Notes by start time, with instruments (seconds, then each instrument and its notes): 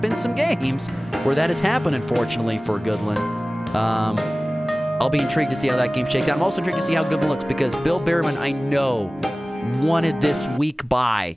Already playing: fingered electric bass A#1, upright piano G3 A#3 D#4 F4 G4
0.10 upright piano G3 A#3 D#4 F4, mid tom
0.63 floor tom
0.89 floor tom
1.13 fingered electric bass G#1, upright piano G#2 D#3 A#3 C4 D#4 G#4, analog synth pad C3 G#3 A#3, tine electric piano G#4, kick, crash
1.64 closed hi-hat
1.89 fingered electric bass G#1
2.14 upright piano A#3 C4 D#4 F4, snare, closed hi-hat
2.65 fingered electric bass A#1, closed hi-hat
2.92 snare
3.16 analog synth pad G#3, upright piano A#3 C4 D#4 G#4, tine electric piano C5, kick, closed hi-hat
3.67 fingered electric bass A#1, kick, closed hi-hat
3.92 closed hi-hat
4.17 fingered electric bass G#1, upright piano A#3 C4 D#4 G#4, tine electric piano D#5, snare, closed hi-hat
4.69 fingered electric bass G#1, tine electric piano D#5, closed hi-hat
5.19 fingered electric bass C#2, upright piano G#2 G#3 C#4 D#4 F4, analog synth pad G#3 C#4 D#4 F4, tine electric piano F5, kick, closed hi-hat
5.69 tine electric piano D#5, closed hi-hat
5.96 fingered electric bass C#2
6.20 upright piano G#3 C#4 D#4 F4, snare, closed hi-hat
6.71 fingered electric bass C2, tine electric piano C#5, closed hi-hat
6.98 snare
7.21 upright piano G#3 C#4 D#4 F4, tine electric piano A#4, kick, closed hi-hat
7.73 fingered electric bass C#2, tine electric piano G#4, kick, closed hi-hat
7.98 closed hi-hat
8.22 upright piano G#3 C#4 D#4 G5, snare, closed hi-hat
8.74 fingered electric bass G1, closed hi-hat
9.23 fingered electric bass C2, upright piano C3 G#3 C4 D#4 G5, analog synth pad C3 G#3 A#3 G5, tine electric piano G#4, kick, closed hi-hat
9.74 closed hi-hat
9.99 fingered electric bass C2
10.23 upright piano G#3 C4 D#4 F4, snare, closed hi-hat